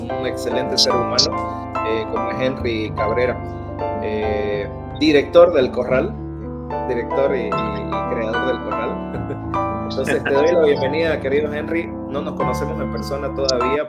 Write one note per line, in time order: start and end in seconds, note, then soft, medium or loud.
0.00 0.89 A1 medium
0.00 1.21 E2 soft
0.00 0.27 C4 soft
0.09 0.55 E4 soft
0.09 0.49 G4 medium
0.09 0.49 C5 medium
0.09 0.49 E5 medium
0.09 0.52 G5 medium
0.38 0.82 C4 soft
0.51 0.90 A4 medium
0.51 0.89 D5 medium
0.51 0.91 F5 medium
0.51 0.93 A5 medium
0.66 1.10 A3 soft
0.90 2.54 A1 soft
0.90 1.30 D5 medium
0.90 1.31 G5 medium
0.90 1.30 B5 medium
0.90 1.33 D6 loud
1.21 1.65 E2 soft
1.32 1.72 C5 medium
1.32 1.73 F5 medium
1.32 1.72 A5 medium
1.32 1.75 C6 medium
1.50 1.93 C4 soft
1.75 2.21 E4 soft
1.75 2.14 E5 medium
1.75 2.15 A5 medium
1.75 2.15 C6 medium
1.75 2.17 E6 medium
2.05 2.48 C4 soft
2.16 2.96 D5 medium
2.16 2.96 G5 medium
2.16 2.96 B5 medium
2.16 3.00 D6 medium
2.32 2.59 A3 soft
2.60 4.21 G1 medium
2.86 3.30 D2 soft
2.98 3.78 C5 medium
2.98 3.78 F5 medium
2.98 3.77 A5 medium
2.98 3.81 C6 medium
3.13 3.57 C4 soft
3.42 3.86 F4 soft
3.68 4.13 D4 soft
3.79 4.21 A4 medium
3.79 4.21 D5 medium
3.79 4.21 F5 medium
3.79 4.23 A5 medium
3.95 4.41 A3 soft
4.22 5.86 G1 soft
4.22 5.44 G4 medium
4.22 5.44 C5 medium
4.22 5.44 E5 medium
4.22 5.48 G5 medium
4.52 4.96 D2 soft
4.81 5.24 C4 soft
5.07 5.52 F4 soft
5.36 5.80 D4 soft
5.62 5.90 A3 soft
5.89 7.49 D2 medium
6.16 6.61 A2 soft
6.44 6.88 B3 soft
6.70 7.16 E4 soft
6.70 7.10 A4 medium
6.70 7.10 D5 medium
6.70 7.11 F#5 medium
6.70 7.12 A5 medium
7.00 7.43 D4 soft
7.10 7.51 B4 medium
7.10 7.50 E5 medium
7.10 7.51 G5 medium
7.10 7.53 B5 medium
7.27 7.71 F#3 soft
7.52 9.12 D2 soft
7.52 7.91 E5 medium
7.52 7.92 A5 medium
7.52 7.92 C6 medium
7.52 7.94 E6 medium
7.80 8.24 A2 soft
7.92 8.31 D5 medium
7.92 8.32 G5 medium
7.92 8.31 B5 medium
7.92 8.33 D6 medium
8.05 8.50 B3 soft
8.33 8.79 E4 soft
8.33 8.73 F#5 medium
8.33 8.72 B5 medium
8.33 8.72 D6 medium
8.33 8.75 F#6 medium
8.61 9.05 D4 soft
8.71 9.51 E5 medium
8.71 9.52 A5 medium
8.71 9.51 C6 medium
8.71 9.55 E6 medium
8.88 9.16 F#3 soft
9.14 10.72 A1 medium
9.42 9.86 E2 soft
9.54 10.32 D5 medium
9.54 10.32 G5 medium
9.54 10.32 B5 medium
9.54 10.35 D6 medium
9.71 10.13 A3 soft
9.99 10.40 E4 soft
10.25 10.67 C4 soft
10.35 10.74 B4 medium
10.35 10.74 E5 medium
10.35 10.74 G5 medium
10.35 10.76 B5 medium
10.51 10.94 F#3 soft
10.76 12.38 A1 soft
10.76 11.96 A4 medium
10.76 11.96 D5 medium
10.76 11.97 F#5 medium
10.76 12.00 A5 medium
11.04 11.49 E2 soft
11.33 11.76 A3 soft
11.60 12.03 E4 soft
11.88 12.31 C4 soft
12.16 12.42 F#3 soft
12.40 13.77 D2 medium
12.40 13.58 C5 medium
12.40 13.59 F#5 medium
12.40 13.58 A5 medium
12.40 13.60 C6 medium
12.72 13.13 A2 soft
12.98 13.40 A3 soft
13.25 13.67 E4 soft
13.53 13.77 B3 soft
13.61 13.77 E5 medium
13.61 13.77 A5 medium
13.61 13.77 C6 medium
13.61 13.77 E6 loud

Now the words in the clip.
un excelente ser humano, eh, como es Henry Cabrera, director del Corral, director y creador del Corral. Entonces te doy la bienvenida, querido Henry. No nos conocemos en persona todavía,